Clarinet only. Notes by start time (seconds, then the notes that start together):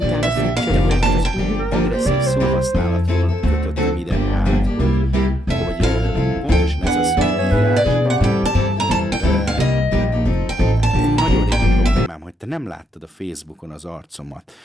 1.59 A#4
1.93 C5
2.06 D5
2.27 C5
7.17 D5
7.38 C#5
7.51 B4
7.85 G#4
8.06 G4